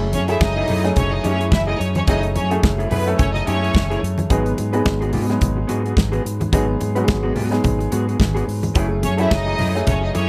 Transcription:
Already playing: F#1 F#3 A3 C#4 E4 G#4
0.01 muted clean electric guitar stroke
0.13 F#2 C#4 C#5, muted clean electric guitar stroke, closed hi-hat, muted conga
0.28 F#3 A3 C#4 E4 G#4 A4 E5, closed hi-hat
0.40 F#1 D#4 D#5, muted clean electric guitar stroke, kick, snare, high conga
0.57 A3 E4 G#4
0.68 F#2 A3 E4 G#4, open hi-hat, low conga
0.83 F#3 A3 C#4 E4 G#4, muted clean electric guitar stroke, snare, closed hi-hat
0.96 F#1 C#4 C#5, muted clean electric guitar stroke, kick, closed hi-hat, low conga
1.11 D#4 D#5, muted clean electric guitar stroke
1.24 F#2 A3 C#4 E4 G#4 C#5, closed hi-hat, muted conga
1.39 A3 E4 G#4, closed hi-hat
1.51 F#1 E4 E5, muted clean electric guitar stroke, kick, snare, high conga
1.66 A3 D#4 E4 G#4 D#5
1.79 F#2 C#4 C#5, closed hi-hat
1.95 C#4 C#5, muted clean electric guitar stroke, closed hi-hat, high conga
2.06 F#1 F#3 A3 C#4 D#4 E4 G#4 D#5, kick, closed hi-hat, muted conga
2.23 muted clean electric guitar stroke, closed hi-hat
2.35 F#2 C#4 C#5, muted clean electric guitar stroke, closed hi-hat, muted conga
2.50 F#3 A3 C#4 E4 G#4 A4, closed hi-hat
2.63 F#1, muted clean electric guitar stroke, kick, snare, high conga
2.78 A3 E4 G#4, closed hi-hat
2.90 F#2 A3 B3 E4 G#4 B4, open hi-hat, low conga
3.06 F#3 A3 C#4 E4 A4, muted clean electric guitar stroke, closed hi-hat
3.18 F#1 C#4 C#5, muted clean electric guitar stroke, kick, closed hi-hat, muted conga, low conga
3.33 D#4 D#5, muted clean electric guitar stroke, closed hi-hat
3.46 F#2 A3 C#4 E4 G#4 C#5, closed hi-hat, muted conga
3.62 A3 E4 G#4, closed hi-hat
3.74 F#1, muted clean electric guitar stroke, kick, snare, high conga
3.90 A3 E4 G#4, closed hi-hat
4.03 F#2, muted clean electric guitar stroke, closed hi-hat
4.18 muted clean electric guitar stroke, closed hi-hat, high conga
4.30 G#1 F#3 G#3 B3 D#4 F#4 G#4, kick, closed hi-hat, muted conga
4.45 muted clean electric guitar stroke, closed hi-hat
4.57 G#2, muted clean electric guitar stroke, closed hi-hat, muted conga
4.73 F#3 G#3 B3 D#4 F#4 G#4 B4, closed hi-hat
4.84 G#1, muted clean electric guitar stroke, kick, snare, high conga
5.01 B3 F#4 G#4, closed hi-hat
5.13 G#2 B3 F#4 G#4, open hi-hat, low conga
5.29 F#3 G#3 B3 D#4 G#4, muted clean electric guitar stroke, snare, closed hi-hat
5.41 G#1, muted clean electric guitar stroke, kick, closed hi-hat, low conga
5.57 muted clean electric guitar stroke
5.68 G#2 B3 F#4 G#4, closed hi-hat, muted conga
5.85 B3 F#4 G#4, closed hi-hat
5.96 G#1, muted clean electric guitar stroke, kick, snare, high conga
6.12 B3 F#4 G#4, closed hi-hat
6.25 G#2, muted clean electric guitar stroke, closed hi-hat
6.40 muted clean electric guitar stroke, closed hi-hat, high conga
6.52 G#1 F#3 G#3 B3 D#4 F#4 G#4, kick, closed hi-hat, muted conga
6.68 muted clean electric guitar stroke
6.80 G#2, muted clean electric guitar stroke, closed hi-hat, muted conga
6.95 F#3 G#3 B3 D#4 F#4 B4, closed hi-hat
7.04 G#4
7.08 G#1, kick, snare, high conga
7.23 B3 F#4 G#4
7.35 G#2 B3 F#4 G#4, open hi-hat, low conga
7.51 F#3 G#3 B3 D#4 G#4, muted clean electric guitar stroke, snare, closed hi-hat
7.64 G#1, muted clean electric guitar stroke, kick, closed hi-hat, muted conga, low conga
7.79 muted clean electric guitar stroke, closed hi-hat
7.92 G#2 B3 F#4 G#4, closed hi-hat, muted conga
8.08 B3 F#4 G#4, closed hi-hat
8.20 G#1, muted clean electric guitar stroke, kick, snare, high conga
8.34 B3 F#4 G#4, closed hi-hat
8.48 G#2, muted clean electric guitar stroke, open hi-hat
8.63 muted clean electric guitar stroke, closed hi-hat, high conga
8.74 F#1 F#3 A3 C#4 E4 G#4, kick, closed hi-hat, muted conga
8.90 muted clean electric guitar stroke
9.02 F#2 C#4 C#5, muted clean electric guitar stroke, closed hi-hat, muted conga
9.17 F#3 A3 C#4 E4 G#4 A4 E5, closed hi-hat
9.31 F#1 D#4 D#5, kick, snare, high conga
9.46 A3 E4 G#4
9.58 F#2 A3 E4 G#4, open hi-hat, low conga
9.74 F#3 A3 C#4 E4 G#4, muted clean electric guitar stroke, snare, closed hi-hat
9.86 F#1 C#4 C#5, muted clean electric guitar stroke, kick, closed hi-hat, low conga
10.01 D#4 D#5, muted clean electric guitar stroke
10.14 F#2 A3 C#4 E4 G#4 C#5, closed hi-hat, muted conga

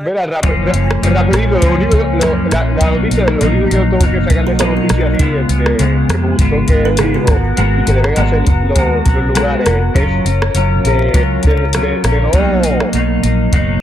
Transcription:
0.43 F#1 F#2 F3 A#3 C#4, kick, closed hi-hat
0.73 F#1 F3 A#3 C#4, closed hi-hat
0.91 cross-stick
1.02 F#1 F#2 F3 A#3 C#4, closed hi-hat
1.32 A#1 F3 A#3 C#4, cross-stick, closed hi-hat
1.61 C#2 F#2 F3 A#3 C#4, kick, closed hi-hat
1.92 C#2 F3 A#3 C#4, kick, closed hi-hat
2.21 F#2 F3 A#3 C#4, cross-stick, closed hi-hat
2.51 A#1 F3 A#3 C#4, cross-stick, closed hi-hat
2.81 B1 B2 F#3 A#3 D#4, kick, closed hi-hat
3.11 B1 F#3 A#3 D#4, closed hi-hat
3.28 cross-stick
3.41 A#1 B2 F#3 A#3 D#4, closed hi-hat
3.71 A#1 F#3 A#3 D#4, closed hi-hat
4.00 F#1 B2 F#3 A#3 D#4, kick, closed hi-hat
4.30 B1 F#3 A#3 D#4, kick, closed hi-hat
4.47 F#4
4.59 B2 F#3 A#3 D#4 A#4, cross-stick, closed hi-hat
4.77 F#4
4.89 B1 F#3 A#3 D#4, cross-stick, closed hi-hat
5.19 C#2 C#3 G#3 B3 F4, kick, closed hi-hat
5.49 C#2 B3 F4, closed hi-hat
5.53 G#3
5.66 cross-stick
5.79 C#2 C#3 G#3 B3 F4, closed hi-hat
6.08 F2 G#3 B3 F4, cross-stick, closed hi-hat
6.38 G#1 C#3 G#3 B3 F4, kick, closed hi-hat
6.68 G#1 G#3 B3 F4, kick, closed hi-hat
6.85 B4
6.97 C#3 G#3 B3 F4 G#4, cross-stick, closed hi-hat
7.14 F4
7.27 G#1 B3 F#4 A#4, kick, cross-stick, closed hi-hat
7.57 G#1 G#3 B3 F#4 A#4, closed hi-hat
7.86 G#1 B3 F#4 A#4, closed hi-hat
8.04 cross-stick
8.16 G#1 G#3 B3 F#4 A#4, closed hi-hat
8.45 F#1 B3 F#4 A#4, kick, closed hi-hat
8.75 D#2 G#3 B3 F#4 A#4, kick, closed hi-hat
9.05 B1 B3 F#4 A#4, kick, closed hi-hat
9.35 G#3 B3 F#4 A#4, cross-stick, closed hi-hat
9.65 F1 B3 F#4 A#4, cross-stick, closed hi-hat
9.94 F#1 F#3 C#4 F4 A#4, kick, closed hi-hat
10.24 F#1 C#4 F4 A#4, closed hi-hat
10.42 cross-stick
10.54 F#1 F#3 C#4 F4 A#4, closed hi-hat
10.84 A#1 C#4 F4 A#4, closed hi-hat
11.14 C#2 F#3 C#4 F4 A#4, kick, closed hi-hat
11.43 C#2 F4 A#4, kick, closed hi-hat
11.47 C#4
11.73 F#3 C#4 F4, cross-stick, closed hi-hat
11.77 A#4
12.04 A#1 C#4 F4 A#4, cross-stick, closed hi-hat
12.33 B1 B2 F#3 A#3 D#4, kick, closed hi-hat
12.63 F#3 A#3 D#4, closed hi-hat
12.80 cross-stick
12.93 B1 B2 F#3 A#3 D#4, closed hi-hat
13.23 A#1 F#3 A#3 D#4, closed hi-hat
13.52 F#1 B2 F#3 A#3 D#4, kick, closed hi-hat

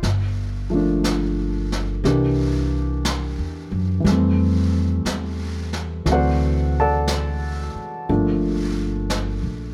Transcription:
0.03 G1, brush sweep, snare
0.70 F3 A3 A#3
0.75 D4
1.04 brush sweep, snare, hi-hat pedal
1.72 snare
2.04 C2 E3 A#3 D4 G4, brush sweep, snare
3.05 brush sweep, snare, hi-hat pedal
3.39 E2
3.72 F#2
4.00 E3 G3
4.05 F2 A3, brush sweep, snare
4.11 C4
5.05 E2, brush sweep, snare, hi-hat pedal
5.73 snare
6.05 D2 E3 F#3 A3, brush sweep, snare
6.10 C4 F#4 C5 D5 F#5
6.80 A4 D5 F#5 A5
7.08 brush sweep, snare, hi-hat pedal
7.75 muted upright bass stroke
8.08 G1 F3 A3 A#3 D4, brush sweep
9.10 brush sweep, snare, hi-hat pedal
9.43 A#1

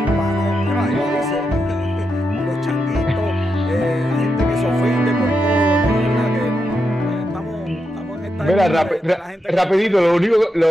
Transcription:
Already playing: A3 G4 F#5 B5
0.07 G2 G3 E4, frame drum
0.37 frame drum
0.67 B3 D4
0.94 D3 D4 E4, frame drum
1.23 D4
1.51 F#2 E4 F#4 E5 A5, frame drum
1.81 frame drum
2.09 D4
2.38 C3 E4, frame drum
2.68 D4
2.95 F#2 E4, frame drum
3.24 frame drum
3.54 D4
3.81 C3 E4, frame drum
4.11 A3 D4
4.39 B2 E4 A4 D5 B5, frame drum
4.44 B3
4.68 B3, frame drum
4.97 D4
5.26 F#2 D4 E4, frame drum
5.55 D4
5.83 B2 E4, frame drum
5.88 A3
6.41 D4, frame drum
6.70 B2 E4, frame drum
7.00 F#3 D4, frame drum
7.27 E2 D3 E4
7.58 B3
7.86 D4
8.15 F#2 A3 E4
8.44 A3
8.72 G2 G3 E4

